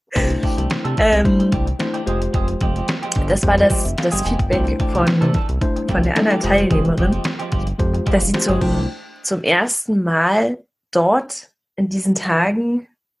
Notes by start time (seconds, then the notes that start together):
0.15 C2 E3 A3 D4 E4 G4 C5, kick, closed hi-hat
0.30 muted clean electric guitar stroke, closed hi-hat
0.43 E3 A3 D4 G4, kick, closed hi-hat
0.57 C2 E3 A3 D4 G4, closed hi-hat
0.70 C3, muted clean electric guitar stroke, snare, closed hi-hat
0.84 C3 E3 A3 D4 A4, closed hi-hat
0.97 E3 A3 D4 A4, kick, closed hi-hat
1.12 C2, muted clean electric guitar stroke, closed hi-hat
1.25 A3 D4 E4 C5, muted clean electric guitar stroke, kick, closed hi-hat
1.40 muted clean electric guitar stroke, closed hi-hat
1.52 C2 E3 A3 D4 G4, kick, closed hi-hat
1.67 muted clean electric guitar stroke, closed hi-hat
1.79 A3 D4 E4 C5, muted clean electric guitar stroke, snare, closed hi-hat
1.94 E3 A3 D4 G4, closed hi-hat
2.06 F1 F3 G#3 C4 F4 G4 G#4 C5, closed hi-hat
2.21 muted clean electric guitar stroke, closed hi-hat
2.33 F1 F3 G#3 C4 G#4, kick, closed hi-hat
2.48 muted clean electric guitar stroke, closed hi-hat
2.61 F1 F3 G#3 C4 G4, kick, closed hi-hat
2.76 F3 G#3 C4 G4, closed hi-hat
2.88 muted clean electric guitar stroke, snare, closed hi-hat
3.02 F3 G#3 C4 G4, closed hi-hat
3.15 G1 F3 G#3 C4 G4, kick, closed hi-hat
3.30 muted clean electric guitar stroke, closed hi-hat
3.42 F2 G#3 F4 G4 C5, muted clean electric guitar stroke, kick, closed hi-hat
3.57 muted clean electric guitar stroke, closed hi-hat
3.70 F3 G#3 C4 G4, kick, closed hi-hat
3.84 F1 E5, muted clean electric guitar stroke, closed hi-hat
3.97 F5, muted clean electric guitar stroke, snare, closed hi-hat
4.12 G1 F3 G#3 C4 G#4 G5, closed hi-hat
4.25 F1 F3 G#3 C4 G4 G#5, closed hi-hat
4.39 G1 G5, muted clean electric guitar stroke, kick, closed hi-hat
4.52 C2 E3 A3 D4 E4 G4 C5, kick, closed hi-hat
4.67 muted clean electric guitar stroke, closed hi-hat
4.79 E3 A3 D4 G4, kick, closed hi-hat
4.94 C2 E3 A3 D4 G4, closed hi-hat
5.07 C3, muted clean electric guitar stroke, snare, closed hi-hat
5.21 C3 E3 A3 D4 A4, closed hi-hat
5.34 E3 A3 D4 A4, kick, closed hi-hat
5.48 C2, muted clean electric guitar stroke, closed hi-hat
5.61 A3 D4 E4 C5, muted clean electric guitar stroke, kick, closed hi-hat
5.76 muted clean electric guitar stroke, closed hi-hat
5.89 C2 E3 A3 D4 G4, kick, closed hi-hat
6.03 muted clean electric guitar stroke, closed hi-hat
6.15 A3 D4 E4 A4, muted clean electric guitar stroke, snare, closed hi-hat
6.31 E3 A3 D4 G4, closed hi-hat
6.43 F1 F3 G#3 C4 F4 G4 G#4 C5, closed hi-hat
6.58 muted clean electric guitar stroke, closed hi-hat
6.70 F1 F3 G#3 C4 G#4, kick, closed hi-hat
6.85 muted clean electric guitar stroke, closed hi-hat
6.98 F1 F3 G#3 C4 G4, kick, closed hi-hat
7.12 F3 G#3 C4 G4, closed hi-hat
7.24 muted clean electric guitar stroke, snare, closed hi-hat
7.39 F3 G#3 C4 G4, closed hi-hat
7.52 G1 F3 G#3 C4 G4, kick, closed hi-hat
7.66 muted clean electric guitar stroke, closed hi-hat
7.79 F2 G#3 F4 G4 C5, muted clean electric guitar stroke, kick, closed hi-hat
7.94 muted clean electric guitar stroke, closed hi-hat
8.06 F3 G#3 C4 G4, kick, closed hi-hat
8.21 F1, muted clean electric guitar stroke, closed hi-hat
8.33 G#3 F4 G4 C5, muted clean electric guitar stroke, snare, closed hi-hat
8.48 G1 F3 G#3 C4 G#4, closed hi-hat
8.61 C2 E3 A3 D4 E4 G4 C5, kick, crash